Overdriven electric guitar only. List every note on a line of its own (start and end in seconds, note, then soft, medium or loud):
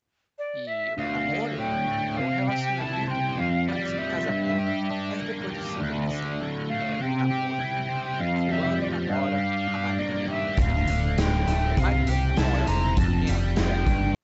0.98 2.18 D2 medium
1.28 2.19 D3 medium
1.58 2.18 A2 medium
1.87 2.18 A3 medium
2.20 3.37 C3 medium
2.49 3.39 G4 medium
2.80 3.39 E4 medium
3.07 3.38 C5 medium
3.37 4.28 F2 medium
3.68 4.29 G3 medium
3.98 4.29 F3 medium
4.28 5.79 G2 medium
4.58 5.48 G4 medium
4.90 5.80 D4 medium
5.20 5.79 A#3 medium
5.50 5.79 G4 medium
5.80 6.99 D2 medium
6.10 7.00 D3 medium
6.41 7.00 A2 medium
6.71 7.00 A3 medium
7.00 8.19 C3 medium
7.31 8.20 G4 medium
7.60 8.19 E4 medium
7.89 8.19 C5 medium
8.19 9.08 F2 medium
8.49 9.09 G3 medium
8.79 9.09 F3 medium
9.08 10.58 G2 medium
9.38 10.27 G4 medium
9.68 10.58 D4 medium
9.98 10.58 A#3 medium
10.28 10.58 G4 medium
10.59 11.77 D2 medium
10.89 11.78 D3 medium
11.18 11.78 A2 medium
11.49 11.78 A3 medium
11.78 12.97 C3 medium
12.08 12.97 G4 medium
12.38 12.97 E4 medium
12.68 12.97 C5 medium
12.98 13.87 F2 medium
13.28 13.87 G3 medium
13.57 13.87 F3 medium
13.87 14.15 G2 medium